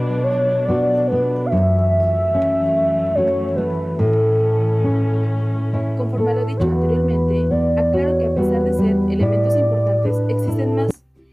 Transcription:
Already playing: B2 F#3 D4 F#4 B4
0.23 C#5
0.65 B3 D5
0.69 D4 F#4
1.07 B4
1.12 B3
1.46 E5 F#5
1.52 F#2 E3 A3
2.35 C#4
3.15 A3 C#4 F#4 C#5
3.56 A3 B4
3.98 A2 C#4 A4
4.84 C#4
5.73 A3 C#4 E4
6.17 A3 A4
6.57 E2 C#5
6.61 F#4 B4
7.50 B3 D5
7.93 F#4 C#5
8.36 G3 B3 F#4 B4
8.78 G3
9.20 A2 E4 D5
10.05 D4 B4
10.48 E4 A4

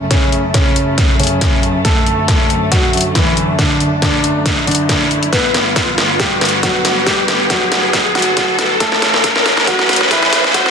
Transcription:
Already playing: F#2 C#3 A3, riser
0.11 C#3 C#4, kick, snare, closed hi-hat
0.32 closed hi-hat
0.54 C#3 C#4, kick, snare, closed hi-hat
0.76 closed hi-hat
0.98 kick, snare, closed hi-hat
1.19 C#3 C#4, closed hi-hat
1.23 closed hi-hat
1.27 closed hi-hat
1.41 kick, snare, closed hi-hat
1.63 closed hi-hat
1.85 D3 A3 A4, kick, snare, closed hi-hat
2.06 closed hi-hat
2.28 kick, snare, closed hi-hat
2.50 closed hi-hat
2.72 F#3 F#4, kick, snare, closed hi-hat
2.93 closed hi-hat
2.97 closed hi-hat
3.01 closed hi-hat
3.15 E3 E4, kick, snare, closed hi-hat
3.37 closed hi-hat
3.59 D3 D4, kick, snare, closed hi-hat
3.80 closed hi-hat
4.02 D3 D4, kick, snare, closed hi-hat
4.24 closed hi-hat
4.46 kick, snare, closed hi-hat
4.67 D3 D4, closed hi-hat
4.71 closed hi-hat
4.75 closed hi-hat
4.89 kick, snare, closed hi-hat
5.11 closed hi-hat
5.23 closed hi-hat
5.32 G2 D3 B3 B4, kick, snare, closed hi-hat
5.54 snare, closed hi-hat
5.76 kick, snare, closed hi-hat
5.98 snare, closed hi-hat
6.19 G3 G4, kick, snare, closed hi-hat
6.41 snare, closed hi-hat
6.45 closed hi-hat
6.49 closed hi-hat
6.63 F#3 F#4, kick, snare, closed hi-hat
6.85 snare, open hi-hat
7.06 G3 G4, kick, snare, closed hi-hat
7.28 snare, closed hi-hat
7.50 F#3 F#4, kick, snare, closed hi-hat
7.72 snare, closed hi-hat
7.93 kick, snare, closed hi-hat
8.15 F#3 F#4, snare, closed hi-hat
8.19 closed hi-hat
8.22 closed hi-hat
8.37 kick, snare, closed hi-hat
8.59 snare, open hi-hat
8.80 A2 E3 A3 C#4 A4, kick, snare, closed hi-hat
8.92 snare
9.02 snare, closed hi-hat
9.14 snare
9.24 kick, snare, closed hi-hat
9.36 snare
9.46 snare, closed hi-hat
9.57 snare
9.67 F#3 F#4, kick, snare, closed hi-hat
9.79 snare
9.89 snare, closed hi-hat
9.93 closed hi-hat
9.96 closed hi-hat
10.01 snare
10.11 E3 E4, kick, snare, closed hi-hat
10.23 snare
10.33 snare, open hi-hat
10.44 snare
10.54 F#3 F#4, kick, snare, closed hi-hat
10.66 snare

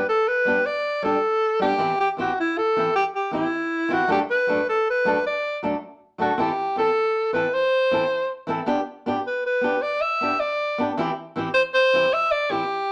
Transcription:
0.09 A4
0.28 B4
0.45 G3 B3 D4 G4
0.66 D5
1.02 G3 D4 G4 A4
1.59 G3 B3 D4 G4
1.78 E3 C4 E4, muted steel-string acoustic guitar stroke
2.00 G4
2.17 E3 C4 E4 F#4 G4
2.40 E4
2.58 A4
2.76 E3 C4 E4 G4
2.96 G4
3.15 G4
3.31 E3 C4 E4 G4
3.89 E3 C4 E4 F#4 G4
4.08 F#3 A3 D4 A4
4.12 G4
4.30 B4
4.47 F#3 A3 D4 A4
4.69 A4
4.90 B4
5.05 F#3 A3 D4 A4
5.26 D5
5.63 F#3 A3 D4 A4
6.18 F#3 A3 D4 F#4 A4
6.38 E3 C4 E4 G4 A4
6.76 E3 C4 E4 A4
7.33 E3 C4 E4 A4 B4
7.54 C5
7.91 E3 C4 E4 A4
8.47 E3 C4 E4 A4
8.66 B3 D4 G4
9.06 B3 D4 G4
9.27 B4
9.46 B4
9.61 B3 D4 G4
9.82 D5
10.01 E5
10.21 B3 D4 G4
10.40 D5
10.78 B3 D4 G4
10.97 E3 C4 E4 G4
11.36 E3 C4 E4 G4
11.54 C5
11.74 C5
11.93 E3 C4 E4 G4
12.13 E5
12.31 D5
12.50 E3 C4 E4 G4

